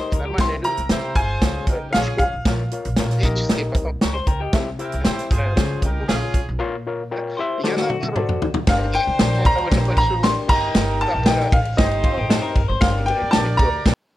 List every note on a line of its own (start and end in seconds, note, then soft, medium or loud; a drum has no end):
0.00 0.18 D#4 medium
0.00 0.18 G4 medium
0.00 0.18 A#4 medium
0.00 0.12 C5 medium
0.00 0.18 D#5 loud
0.12 0.32 C#2 medium
0.12 0.25 A#4 medium
0.12 kick medium
0.12 closed hi-hat medium
0.25 0.50 G4 medium
0.38 0.57 C2 loud
0.38 1.13 C3 medium
0.38 0.55 E4 loud
0.38 0.55 G4 medium
0.38 0.55 C5 medium
0.38 0.55 E5 loud
0.38 0.46 C6 loud
0.38 kick loud
0.38 snare loud
0.38 closed hi-hat medium
0.63 0.85 E4 medium
0.63 0.80 E4 medium
0.63 0.85 G4 medium
0.63 0.81 G4 medium
0.63 0.85 A#4 medium
0.63 0.81 C5 medium
0.63 0.81 G5 medium
0.63 1.18 A#5 loud
0.63 closed hi-hat medium
0.77 0.87 C2 medium
0.77 closed hi-hat soft
0.89 1.09 C3 loud
0.89 1.11 E4 medium
0.89 1.22 E4 medium
0.89 1.11 G4 medium
0.89 1.22 G4 medium
0.89 1.11 C5 medium
0.89 1.22 C5 medium
0.89 1.22 E5 medium
0.89 snare loud
0.89 closed hi-hat medium
1.15 1.35 G1 medium
1.15 1.65 F4 medium
1.15 1.65 G#4 medium
1.15 1.65 C5 loud
1.15 1.64 G#5 medium
1.15 kick loud
1.15 closed hi-hat medium
1.41 1.61 C#2 loud
1.41 2.17 C#3 medium
1.41 1.74 F4 medium
1.41 1.74 G#4 medium
1.41 1.75 C#5 medium
1.41 1.75 F5 medium
1.41 kick medium
1.41 snare loud
1.41 closed hi-hat medium
1.67 1.86 C2 medium
1.67 1.89 D#4 medium
1.67 1.89 G4 medium
1.67 1.89 A#4 medium
1.67 kick medium
1.67 closed hi-hat medium
1.93 2.04 A#1 medium
1.93 2.31 C#4 medium
1.93 2.31 F4 medium
1.93 2.26 F4 medium
1.93 2.31 G#4 loud
1.93 2.26 G#4 medium
1.93 1.99 F5 loud
1.93 snare medium
1.93 closed hi-hat medium
1.97 2.26 C#5 medium
1.97 2.27 F5 medium
2.18 2.29 C2 medium
2.18 3.71 F5 loud
2.18 kick medium
2.18 closed hi-hat medium
2.33 2.43 B1 medium
2.45 2.65 A#1 medium
2.45 3.20 A#2 medium
2.45 2.62 F4 medium
2.45 2.62 A#4 medium
2.45 2.62 C#5 medium
2.45 2.62 F5 loud
2.45 kick loud
2.45 snare loud
2.45 closed hi-hat medium
2.71 2.88 F4 medium
2.71 2.88 A#4 medium
2.71 2.88 C#5 medium
2.71 2.88 F5 medium
2.71 closed hi-hat medium
2.85 2.95 A#1 loud
2.85 closed hi-hat medium
2.96 3.17 A#2 loud
2.96 3.25 F4 medium
2.96 3.24 A#4 medium
2.96 3.25 C#5 medium
2.96 3.25 F5 medium
2.96 snare loud
2.96 closed hi-hat loud
3.10 snare soft
3.10 closed hi-hat medium
3.23 3.42 A#1 loud
3.23 3.98 A#2 medium
3.23 3.86 D#4 loud
3.23 3.87 G4 medium
3.23 3.87 A#4 loud
3.23 3.87 D#5 loud
3.23 kick medium
3.23 closed hi-hat medium
3.49 3.69 A#1 medium
3.49 snare loud
3.49 closed hi-hat medium
3.75 3.94 C2 medium
3.75 kick medium
3.75 closed hi-hat medium
4.01 4.21 C#2 medium
4.01 4.14 A#5 soft
4.01 4.14 C#6 medium
4.01 snare loud
4.01 closed hi-hat medium
4.14 4.27 C5 medium
4.14 4.26 C6 medium
4.27 4.46 C#2 medium
4.27 4.40 A#4 medium
4.27 4.40 G5 medium
4.27 4.40 A#5 medium
4.27 kick medium
4.27 closed hi-hat medium
4.40 4.65 G4 medium
4.40 4.66 D#5 medium
4.40 4.65 G5 medium
4.53 4.72 C2 loud
4.53 5.27 C3 medium
4.53 4.69 E4 loud
4.53 4.69 G4 loud
4.53 4.69 C5 loud
4.53 4.69 E5 loud
4.53 kick loud
4.53 snare loud
4.53 closed hi-hat medium
4.79 4.95 E4 medium
4.79 5.01 E4 medium
4.79 4.95 G4 medium
4.79 5.01 G4 medium
4.79 5.01 A#4 medium
4.79 4.95 C5 medium
4.79 4.95 E5 medium
4.79 closed hi-hat medium
4.92 5.03 C2 medium
4.92 closed hi-hat soft
5.04 5.25 C3 loud
5.04 5.36 E4 medium
5.04 5.26 E4 medium
5.04 5.35 G4 medium
5.04 5.26 G4 medium
5.04 5.35 C5 medium
5.04 5.26 C5 medium
5.04 5.36 G5 loud
5.04 snare loud
5.04 closed hi-hat medium
5.18 snare soft
5.18 closed hi-hat medium
5.31 5.50 G1 loud
5.31 5.80 F4 medium
5.31 5.80 G#4 medium
5.31 5.80 C5 loud
5.31 kick medium
5.31 closed hi-hat medium
5.56 5.76 C#2 loud
5.56 6.30 C#3 medium
5.56 5.87 F4 medium
5.56 5.88 G#4 medium
5.56 5.88 C#5 medium
5.56 5.88 F5 loud
5.56 kick medium
5.56 snare loud
5.56 closed hi-hat medium
5.82 6.01 C2 loud
5.82 6.04 D#4 medium
5.82 6.04 G4 medium
5.82 6.04 A#4 medium
5.82 kick medium
5.82 closed hi-hat medium
6.08 6.19 A#1 medium
6.08 6.45 C#4 medium
6.08 6.39 F4 medium
6.08 6.46 F4 loud
6.08 6.45 G#4 loud
6.08 6.40 G#4 medium
6.08 6.40 C#5 medium
6.08 6.40 F5 loud
6.08 snare medium
6.08 closed hi-hat medium
6.34 6.44 C2 medium
6.34 kick medium
6.34 closed hi-hat medium
6.49 6.58 B1 medium
6.59 7.34 A#2 medium
6.59 6.76 F4 loud
6.59 6.75 A#4 loud
6.59 6.76 C#5 loud
6.59 6.76 F5 loud
6.87 7.02 F4 medium
6.87 7.02 A#4 medium
6.87 7.02 C#5 medium
6.87 7.03 F5 medium
7.11 7.38 F4 medium
7.11 7.38 A#4 medium
7.11 7.38 C#5 medium
7.11 7.38 G5 medium
7.37 7.59 E4 loud
7.37 7.59 G4 medium
7.37 7.62 C5 medium
7.37 7.59 C5 medium
7.37 7.60 E5 loud
7.63 8.38 D3 medium
7.63 7.95 F#4 medium
7.63 7.76 A4 medium
7.63 7.95 A4 medium
7.63 7.95 C5 medium
7.63 7.95 D5 medium
7.63 snare medium
7.76 8.51 F#4 medium
7.76 snare medium
7.90 high tom medium
8.03 high tom medium
8.16 8.47 F#4 medium
8.16 8.47 A4 medium
8.16 8.47 C5 medium
8.16 8.47 D5 medium
8.16 mid tom medium
8.29 mid tom medium
8.42 floor tom medium
8.54 floor tom loud
8.67 8.96 G1 medium
8.67 9.42 G2 medium
8.67 10.20 D4 medium
8.67 8.99 D4 medium
8.67 10.20 G4 medium
8.67 8.99 G4 medium
8.67 8.99 A#4 medium
8.67 10.20 C5 loud
8.67 9.00 D5 medium
8.67 8.95 F5 loud
8.67 9.00 G5 medium
8.67 kick loud
8.67 snare loud
8.67 ride medium
8.93 9.42 G5 loud
8.93 ride medium
9.07 9.16 C2 loud
9.19 9.38 A#1 medium
9.19 9.50 D4 medium
9.19 9.51 G4 medium
9.19 9.51 A#4 medium
9.19 9.51 D5 medium
9.19 9.51 G5 medium
9.19 snare loud
9.19 ride medium
9.33 snare soft
9.45 9.64 D2 loud
9.45 9.96 A#5 loud
9.45 kick loud
9.45 ride medium
9.58 ride soft
9.71 9.90 A#1 loud
9.71 10.02 D4 medium
9.71 10.02 G4 medium
9.71 10.02 A#4 medium
9.71 10.02 D5 medium
9.71 10.03 G5 medium
9.71 kick loud
9.71 snare loud
9.71 ride medium
9.85 ride medium
9.97 10.34 A1 loud
9.97 10.24 A#5 loud
9.97 kick medium
9.97 ride medium
10.23 10.49 D4 medium
10.23 10.47 G4 medium
10.23 10.48 A#4 medium
10.23 10.49 D5 medium
10.23 10.49 G5 medium
10.23 10.50 C6 loud
10.23 snare loud
10.23 ride medium
10.48 10.68 G1 medium
10.48 11.23 G2 medium
10.48 11.11 D#4 medium
10.48 11.51 D#4 medium
10.48 11.11 G4 medium
10.48 11.51 G4 medium
10.48 11.11 A#4 medium
10.48 11.51 A#4 medium
10.48 11.11 D#5 medium
10.48 10.56 F#5 medium
10.48 10.97 A#5 loud
10.48 kick loud
10.48 crash medium
10.56 11.14 G5 loud
10.75 11.03 G1 loud
10.75 snare loud
10.75 ride medium
11.01 11.25 A5 medium
11.01 ride medium
11.14 11.42 A#1 medium
11.26 11.57 D#4 medium
11.26 11.58 G4 medium
11.26 11.58 A#4 medium
11.26 11.58 D#5 medium
11.26 11.53 G5 medium
11.26 11.58 G5 medium
11.26 snare loud
11.26 ride medium
11.40 snare soft
11.52 11.71 A1 medium
11.52 11.79 F5 medium
11.52 kick loud
11.52 ride medium
11.65 ride soft
11.77 12.06 G1 loud
11.77 12.52 G2 medium
11.77 12.09 D#4 medium
11.77 12.55 D#4 medium
11.77 12.54 G4 medium
11.77 12.09 G4 medium
11.77 12.54 C5 loud
11.77 12.09 C5 medium
11.77 12.52 D#5 medium
11.77 12.09 D#5 medium
11.77 12.10 G5 medium
11.77 kick loud
11.77 snare loud
11.77 ride medium
11.91 ride soft
12.04 12.18 F4 medium
12.04 kick medium
12.04 ride medium
12.17 12.36 A1 medium
12.17 12.30 G4 medium
12.29 12.61 D#4 medium
12.29 12.61 G4 medium
12.29 12.42 A4 medium
12.29 12.61 C5 medium
12.29 12.61 D#5 medium
12.29 12.61 G5 medium
12.29 snare loud
12.29 ride medium
12.42 12.67 A#4 medium
12.56 12.65 G1 loud
12.56 kick medium
12.56 ride medium
12.68 12.79 G#1 loud
12.68 12.93 C5 medium
12.81 13.10 G1 loud
12.81 13.56 G2 medium
12.81 13.13 D4 medium
12.81 13.94 G4 medium
12.81 13.13 G4 medium
12.81 13.12 A#4 medium
12.81 13.94 A#4 medium
12.81 13.94 D5 loud
12.81 13.13 D5 medium
12.81 13.08 F5 loud
12.81 13.13 G5 medium
12.81 kick loud
12.81 snare loud
12.81 ride medium
13.06 13.34 G5 loud
13.06 ride medium
13.22 13.31 C2 medium
13.31 13.53 A#1 medium
13.31 13.65 D4 medium
13.31 13.65 G4 medium
13.31 13.65 A#4 medium
13.31 13.65 D5 medium
13.31 13.65 G5 medium
13.31 13.37 A5 loud
13.31 snare loud
13.31 ride medium
13.57 13.78 D2 loud
13.57 13.94 A#5 loud
13.57 kick loud
13.57 ride medium
13.86 13.94 A#1 loud
13.86 13.94 D4 medium
13.86 13.94 G4 medium
13.86 13.94 A#4 medium
13.86 13.94 D5 medium
13.86 13.94 G5 medium
13.86 kick medium
13.86 snare loud
13.86 ride medium